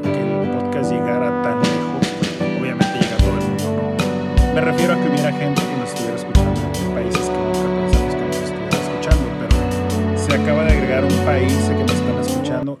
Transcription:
<<
  \new Staff \with { instrumentName = "Steel-string acoustic guitar" } { \time 4/4 \key g \major \tempo 4 = 76 <g, d g b e' g'>8 <g b e' g'>4. <g b e' g'>4 <g b e' g'>4 | <g, d b d' b'>2 <fis b d' b'>4 <fis b d' b'>4 | <g, d b d' b'>8 <fis b d' b'>4. <fis b d' b'>4 <fis b d' b'>4 | <fis b d' a'>2 <fis b d' a'>4 <fis b d' a'>4 | }
  \new Staff \with { instrumentName = "String section" } { \time 4/4 \key g \major << { r1 | fis'1 | e'1 | <fis, a fis'>1 | } \\ { r1 | <d b>1~ | <d b>1~ | <d b>1 | } >> }
  \new Staff \with { instrumentName = "Trombone" } { \time 4/4 \key g \major g8 b2. r8 | g8 a8 b8 b2 r8 | g8 fis2. r8 | b8 a8 a8 fis4 a8 b8 c'16 d'16 | }
  \new Staff \with { instrumentName = "Grand piano" } { \time 4/4 \key g \major r2. d''8 g''8 | r1 | r1 | r1 | }
  \new Staff \with { instrumentName = "Grand piano" } { \clef bass \time 4/4 \key g \major g,4 <e g d'>4 <e g d'>4 <e g d'>4 | g,4 <fis g b>4 <fis g b>4 <fis g b>4 | d,4 <d fis b>4 <d fis b>4 <d fis b>4 | fis,4 <d a b>4 <d a b>4 <d a b>4 | }
  \new DrumStaff \with { instrumentName = "Drums" } \drummode { \time 4/4 r4 r4 sn8 sn16 sn16 r8 sn16 sn16 | <hh bd>16 hh16 hh8 <hh ss>8 <hh bd>8 hh8 hh8 <hh ss>8 hh8 | <hh bd>16 hh16 hh8 <hh ss>8 hh8 <hh bd>8 hh8 <hh ss>8 <hh bd ss>8 | <hh bd>16 hh16 hh8 <hh ss>8 <hh bd>8 hh8 hh8 <hh ss>8 hh8 | }
>>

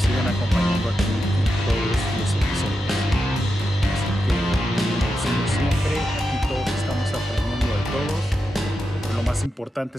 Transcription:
<<
  \new Staff \with { instrumentName = "Lead electric guitar" } { \time 4/4 \key g \minor \tempo 4 = 127 r1 | r1 | r1 | r8 g''16 bes''16 g''16 g''16 bes''16 g''16 d''2~ |
d''4 r2. | }
  \new Staff \with { instrumentName = "Distorted electric guitar" } { \clef bass \time 4/4 \key g \minor g,8 g,8 f8 g,8 g,8 g,8 g,8 bes,8 | g,8 g,8 f,8 g,8 g,8 c8 g,8 g,8 | g,8 g,8 f8 bes,4 c8 bes,8 g,8 | <g, d g>8 <g, d g>8 r2. |
<g, d g>8 <g, d g>8 r2. | }
  \new Staff \with { instrumentName = "Distorted electric guitar" } { \clef bass \time 4/4 \key g \minor g,8 g,8 f8 g,8 g,8 g,8 g,8 bes,8 | g,8 g,8 f,8 g,8 g,8 c8 g,8 g,8 | g,8 g,8 f8 bes,4 c8 bes,8 g,8 | r1 |
r1 | }
  \new Staff \with { instrumentName = "Overdriven electric guitar" } { \clef bass \time 4/4 \key g \minor g,8 g,8 f8 g,8 g,8 g,8 g,8 bes,8 | g,8 g,8 f,8 g,8 g,8 c8 g,8 g,8 | g,8 g,8 f8 bes,4 c8 bes,8 g,8 | <g, d g>8 <g, d g>8 r2. |
<g, d g>8 <g, d g>8 r2. | }
  \new Staff \with { instrumentName = "Picked electric bass" } { \clef bass \time 4/4 \key g \minor g,,8 g,,8 f,8 g,,8 g,,8 g,,8 g,,8 bes,,8 | g,,8 g,,8 f,,8 g,,8 g,,8 c,8 g,,8 g,,8 | g,,8 g,,8 f,8 bes,,4 c,8 bes,,8 g,,8 | g,,8 g,,8 g,,8 g,,8 g,,8 g,,8 g,,8 g,,8 |
g,,8 g,,8 g,,8 g,,8 g,,8 g,,8 g,,8 g,,8 | }
  \new DrumStaff \with { instrumentName = "Drums" } \drummode { \time 4/4 <cymc bd>8 cymc8 <cymc bd>8 cymc8 <cymc bd sn>8 cymc8 <cymc bd>8 <cymc bd>8 | <cymc bd>16 sn16 cymc8 <cymc bd>8 cymc8 <cymc sn>8 <cymc bd>8 cymc8 cymc8 | <cymc bd>16 sn16 cymc8 <cymc bd>8 <cymc bd>8 <cymc sn>8 <cymc bd>8 sn16 tommh16 toml16 tomfh16 | <cymc bd>8 cymr8 cymr8 <bd cymr>8 <cymr sn>8 cymr8 cymr8 <bd cymr>8 |
<bd cymr>8 cymr8 cymr8 <bd cymr>8 <cymr sn>8 cymr8 cymr8 <bd cymr>8 | }
>>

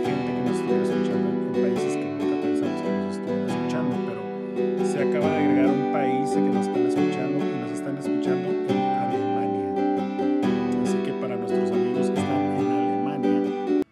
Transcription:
\new Staff \with { instrumentName = "Steel-string acoustic guitar" } { \time 4/4 \key e \minor \tempo 4 = 139 <e, b, e g b fis'>4 <e g b fis'>8 <e g b fis'>8 <e g b fis'>8 <e g b fis'>4 <e g b fis'>8 | <d a d' fis'>4 <d a d' fis'>8 <a d' fis'>8 <e g b e'>8 <e g b e'>4 <e g b e'>8 | <e, b, e g b fis'>4 <e g b fis'>4. <e g b fis'>8 <e g b fis'>8 <e g b fis'>8 | <g, d g b d' g'>4 <g b d' g'>4. <g b d' g'>8 <g b d' g'>8 <a d' fis'>8 |
<d fis a d' fis'>4 <fis a d' fis'>4. <a d' fis'>8 <fis a d' fis'>8 <a d' fis'>8 | <c g c' d' g'>4 <g c' d' g'>4. <c' d' g'>8 <g c' d' g'>8 <c' d' g'>8 | <e, b, g b e' fis'>4 <g b e' fis'>4. <g b e' fis'>8 <g b e' fis'>8 <g b e' fis'>8 | <g, d g b d' g'>4 <g b d' g'>4. <g b d' g'>8 <g b d' g'>8 <a d' fis'>8 | }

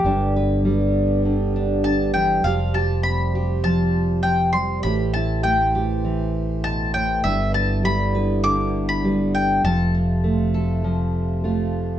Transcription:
<<
  \new Staff \with { instrumentName = "Mandolin" } { \time 4/4 \key f \lydian \tempo 4 = 100 g'8 r2 r8 a''8 g''8 | f''8 a''8 b''4 a''4 g''8 c'''8 | b''8 a''8 g''2 a''8 g''8 | e''8 a''8 b''4 d'''8. b''8. g''8 |
a''2. r4 | }
  \new Staff \with { instrumentName = "Nylon-string guitar" } { \time 4/4 \key f \lydian << { d'8 b'2 d'4. | <f' g'>8 g'4 g'2~ g'8 | <e' g'>8 e'4 g'2~ g'8 | <e' b'>8 b'4 b'4. b'4 |
<c' f' a'>8 f'4 a'4. f'4 | } \\ { g,4 g4 d4 d8 e8 | f4 c'4 f4 f8 g8 | a,4 a4 e4 b,8 a,8 | g,4 g4 d4 g4 |
f4 a4 f4 a4 | } >> }
  \new Staff \with { instrumentName = "Harmonium" } { \time 4/4 \key f \lydian <b g'>1 | <g' c''>1~ | <g' c''>1 | <b e'>1 |
<a f'>1 | }
  \new Staff \with { instrumentName = "Harmonium" } { \clef bass \time 4/4 \key f \lydian <d g>1 | <f g>1 | <e a>1 | <d g>1 |
<c f>1 | }
  \new Staff \with { instrumentName = "Fingered electric bass" } { \clef bass \time 4/4 \key f \lydian g,,1 | f,,1 | a,,1 | g,,1 |
f,,1 | }
>>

